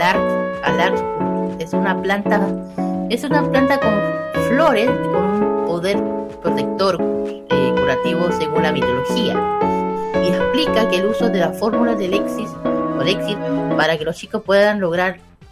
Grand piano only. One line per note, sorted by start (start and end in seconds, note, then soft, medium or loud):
0.00 0.16 D#5 loud
0.14 0.69 C#5 medium
0.67 0.94 B4 medium
0.93 1.42 A4 medium
3.56 3.84 C#5 medium
3.82 4.37 D#5 loud
4.35 4.90 C#5 loud
4.87 5.15 B4 medium
5.14 5.63 G#4 medium
7.50 7.75 B4 medium
7.77 8.32 B4 loud
8.29 8.54 A4 medium
8.55 8.83 A4 medium
8.82 9.37 B4 loud
9.35 9.63 G#4 medium
9.61 10.16 A4 loud
10.14 10.42 C#5 loud
10.40 10.65 B4 medium
10.67 11.42 C#5 medium